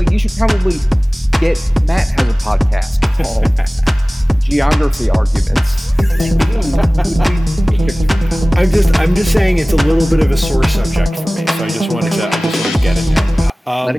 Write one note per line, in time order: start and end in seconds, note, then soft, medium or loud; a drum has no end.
0.07 kick loud
0.07 closed hi-hat medium
0.18 closed hi-hat medium
0.28 0.39 E1 medium
0.28 open hi-hat loud
0.39 0.49 E1 medium
0.39 closed hi-hat medium
0.49 kick loud
0.49 clap loud
0.49 closed hi-hat medium
0.60 closed hi-hat medium
0.70 0.81 E1 loud
0.70 open hi-hat loud
0.82 0.92 E1 medium
0.82 closed hi-hat medium
0.92 kick loud
0.92 closed hi-hat medium
1.03 closed hi-hat medium
1.13 1.23 E1 loud
1.13 open hi-hat loud
1.24 1.34 E1 medium
1.24 closed hi-hat medium
1.34 kick loud
1.34 clap loud
1.34 closed hi-hat medium
1.45 closed hi-hat medium
1.55 1.66 E1 loud
1.55 open hi-hat loud
1.66 1.76 E1 medium
1.66 closed hi-hat medium
1.76 kick loud
1.76 closed hi-hat medium
1.87 open hi-hat medium
1.97 2.08 E1 loud
1.97 kick medium
1.97 open hi-hat loud
2.09 2.18 E1 medium
2.09 closed hi-hat medium
2.18 kick loud
2.18 clap loud
2.18 closed hi-hat medium
2.30 closed hi-hat medium
2.40 2.50 E1 loud
2.40 open hi-hat loud
2.51 2.61 E1 medium
2.51 closed hi-hat medium
2.61 kick loud
2.61 closed hi-hat medium
2.72 closed hi-hat medium
2.82 2.93 E1 loud
2.82 open hi-hat loud
2.93 3.03 E1 medium
2.93 closed hi-hat medium
3.03 kick loud
3.03 clap loud
3.03 closed hi-hat medium
3.14 closed hi-hat medium
3.24 3.35 E1 loud
3.24 open hi-hat loud
3.35 3.45 E1 medium
3.35 closed hi-hat medium
3.45 kick loud
3.45 closed hi-hat medium
3.56 closed hi-hat medium
3.66 3.77 E1 loud
3.66 open hi-hat loud
3.78 3.87 E1 medium
3.78 closed hi-hat medium
3.87 kick loud
3.87 clap loud
3.87 closed hi-hat medium
3.99 closed hi-hat medium
4.09 4.19 E1 loud
4.09 open hi-hat loud
4.20 4.30 E1 medium
4.20 closed hi-hat medium
4.30 kick loud
4.30 closed hi-hat medium
4.41 closed hi-hat medium
4.51 4.61 E1 loud
4.51 open hi-hat loud
4.62 4.72 E1 medium
4.62 closed hi-hat medium
4.72 kick loud
4.72 clap loud
4.72 closed hi-hat medium
4.83 closed hi-hat soft
4.93 5.04 E1 loud
4.93 open hi-hat loud
5.04 5.14 E1 medium
5.04 closed hi-hat medium
5.14 kick loud
5.14 closed hi-hat medium
5.26 open hi-hat medium
5.35 5.46 E1 medium
5.35 kick medium
5.35 open hi-hat loud
5.47 5.56 E1 medium
5.47 closed hi-hat medium
5.57 kick loud
5.57 clap loud
5.57 closed hi-hat medium
5.68 closed hi-hat medium
5.78 5.88 E1 loud
5.78 open hi-hat loud
5.89 5.99 E1 medium
5.89 closed hi-hat medium
5.99 6.05 G3 medium
5.99 kick loud
5.99 closed hi-hat medium
6.10 6.13 E3 medium
6.10 closed hi-hat medium
6.20 6.31 E1 loud
6.20 6.30 E3 loud
6.20 open hi-hat loud
6.31 6.41 E1 medium
6.31 6.40 E3 medium
6.31 closed hi-hat soft
6.41 6.48 D#3 medium
6.41 kick loud
6.41 clap loud
6.41 closed hi-hat medium
6.52 6.58 G3 medium
6.52 closed hi-hat soft
6.62 6.73 E1 loud
6.62 6.66 E3 medium
6.62 open hi-hat loud
6.73 6.83 E1 medium
6.73 6.82 E3 loud
6.73 closed hi-hat soft
6.83 6.93 E3 medium
6.83 kick loud
6.83 closed hi-hat medium
6.94 7.00 D#3 medium
6.94 closed hi-hat medium
7.04 7.15 E1 medium
7.04 7.11 G3 medium
7.04 open hi-hat loud
7.16 7.25 E1 medium
7.16 7.19 E3 medium
7.16 closed hi-hat medium
7.26 7.35 E3 loud
7.26 kick loud
7.26 clap loud
7.26 closed hi-hat medium
7.37 7.45 E3 medium
7.37 closed hi-hat soft
7.47 7.57 E1 loud
7.47 7.53 D#3 medium
7.47 open hi-hat loud
7.58 7.68 E1 medium
7.58 7.64 G3 medium
7.58 closed hi-hat medium
7.68 7.72 E3 medium
7.68 kick loud
7.68 closed hi-hat medium
7.79 7.88 E3 loud
7.79 closed hi-hat medium
7.89 8.00 E1 loud
7.89 open hi-hat loud
8.00 8.10 E1 medium
8.00 8.06 D#3 medium
8.00 closed hi-hat soft
8.10 8.17 G3 medium
8.10 kick loud
8.10 clap loud
8.10 closed hi-hat medium
8.21 8.25 E3 medium
8.21 closed hi-hat soft
8.31 8.42 E1 loud
8.31 8.41 E3 loud
8.31 open hi-hat loud
8.42 8.52 E1 medium
8.42 8.51 E3 medium
8.42 closed hi-hat soft
8.52 8.59 D#3 medium
8.52 kick loud
8.52 closed hi-hat medium
8.63 8.69 G3 medium
8.63 open hi-hat medium
8.73 8.84 E1 loud
8.73 8.77 E3 medium
8.73 kick medium
8.73 open hi-hat loud
8.85 8.94 E1 medium
8.85 8.93 E3 loud
8.85 closed hi-hat medium
8.94 9.04 E3 medium
8.94 kick loud
8.94 clap loud
8.94 closed hi-hat medium
9.06 9.11 D#3 medium
9.06 closed hi-hat medium
9.16 9.26 E1 loud
9.16 9.22 G3 medium
9.16 open hi-hat loud
9.27 9.37 E1 medium
9.27 9.30 E3 medium
9.27 closed hi-hat soft
9.37 9.46 E3 loud
9.37 kick loud
9.37 closed hi-hat medium
9.48 9.57 E3 medium
9.48 closed hi-hat medium
9.58 9.68 E1 loud
9.58 9.64 D#3 medium
9.58 open hi-hat loud
9.69 9.79 E1 medium
9.69 9.75 G3 medium
9.69 closed hi-hat soft
9.79 9.83 E3 medium
9.79 kick loud
9.79 clap loud
9.79 closed hi-hat medium
9.90 9.99 E3 loud
9.90 closed hi-hat medium
10.00 10.11 E1 loud
10.00 10.10 E3 medium
10.00 open hi-hat loud
10.11 10.21 E1 medium
10.11 10.17 D#3 medium
10.11 closed hi-hat medium
10.21 10.28 G3 medium
10.21 kick loud
10.21 closed hi-hat medium
10.32 10.36 E3 medium
10.32 closed hi-hat medium
10.42 10.53 E1 loud
10.42 10.52 E3 loud
10.42 open hi-hat loud
10.54 10.63 E1 medium
10.54 10.62 E3 medium
10.54 closed hi-hat medium
10.63 10.70 D#3 medium
10.63 kick loud
10.63 clap loud
10.63 closed hi-hat medium
10.75 10.80 G3 medium
10.75 closed hi-hat medium
10.85 10.95 E1 loud
10.85 10.89 E3 medium
10.85 open hi-hat loud
10.96 11.06 E1 medium
10.96 11.05 E3 loud
10.96 closed hi-hat medium
11.06 11.16 E3 medium
11.06 closed hi-hat medium
11.17 11.23 D#3 medium
11.17 closed hi-hat medium
11.27 11.33 G3 medium
11.27 open hi-hat loud
11.38 11.42 E3 medium
11.38 closed hi-hat medium
11.48 11.58 E3 loud
11.48 clap loud
11.48 closed hi-hat medium
11.59 11.68 E3 medium
11.59 closed hi-hat medium
11.69 11.76 D#3 medium
11.69 open hi-hat loud
11.80 11.86 G3 medium
11.80 closed hi-hat medium
11.90 11.94 E3 medium
11.90 closed hi-hat medium
11.90 reverse cymbal medium
12.01 12.10 E3 loud
12.01 open hi-hat medium
12.11 12.18 G3 loud
12.11 open hi-hat loud
12.23 12.31 E4 medium
12.23 closed hi-hat medium
12.32 12.39 E3 medium
12.32 clap loud
12.32 closed hi-hat medium
12.44 12.49 E3 loud
12.44 snare medium
12.44 closed hi-hat medium
12.54 12.60 E3 medium
12.54 snare medium
12.54 open hi-hat loud
12.65 12.71 B3 medium
12.65 snare medium
12.65 closed hi-hat medium
12.75 12.79 E3 medium
12.75 13.50 E3 medium
12.75 13.50 E4 medium
12.75 kick loud
12.75 closed hi-hat medium
12.75 crash loud
12.86 12.95 E3 loud
12.86 closed hi-hat medium
12.96 13.07 E1 loud
12.96 13.06 E3 medium
12.96 open hi-hat loud
13.07 13.17 E1 medium
13.07 13.13 D#3 medium
13.07 closed hi-hat medium
13.17 13.24 G3 medium
13.17 kick loud
13.17 clap loud
13.17 closed hi-hat medium
13.28 13.32 E3 medium
13.28 closed hi-hat medium
13.38 13.49 E1 loud
13.38 13.48 E3 loud
13.38 kick medium
13.38 open hi-hat medium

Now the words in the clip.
you should probably get Matt has a podcast called Geography Arguments that you would be perfect I'm just I'm just saying it's a little bit of a sore subject for me, so I just wanted to I just wanted to get in there. Um,